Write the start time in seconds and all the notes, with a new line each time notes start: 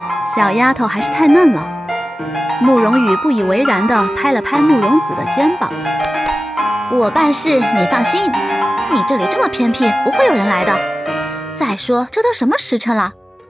Already playing: F3 A#5 D6
0.10 G#5 C6
0.33 C6
0.39 D#3 F5 A#5
0.99 D3 F5 G#5
1.29 D#5 G5
1.60 F3
1.89 A#4 F5
2.19 D#3
2.35 F5 G#5
2.49 G5 A#5
2.64 G#5 C6
2.77 F3 A#5 D6
2.93 D6 F6
3.07 A#5 D#6
3.38 G#3
3.65 D6 F6
3.81 A#5 D6
3.95 G3 A#5 D#6
4.54 D#3 A#5 D6
4.69 G5 A#5
4.82 G#5 C6
5.11 F3
5.26 F5 G#5
5.40 G5 A#5
5.70 D#3
5.85 F5 G#5
5.99 D#5 G5
6.14 D#4 F5 G#5
6.28 G5 A#5
6.57 G#2 G#5 C6
7.02 D#2
7.16 A#5 D6
7.46 D3
7.61 F5 G#5
7.75 D5 F5
7.90 F3 D#5 G5
8.04 F5 G#5
8.34 G2 G5 A#5
8.49 F5 G#5
8.61 G#5 C6
8.77 A#2 G5 A#5
8.91 G#5 C6
9.21 C3 D#5 G5
9.68 C4
9.82 F5 G#5
10.13 A#2 D#5 G5
10.29 D5 F5
10.43 A#4 D5
10.60 D3 C5 D#5
10.74 D5 F5
11.06 D#3 A#4 D#5
11.69 C3